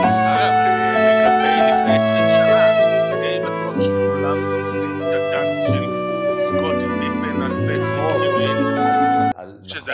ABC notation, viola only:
X:1
M:3/4
L:1/8
Q:1/4=97
K:Bm
V:1 name="Viola"
c A4- A | c2 A G F E | G4- G z | z2 D4 |
F E F A3 |]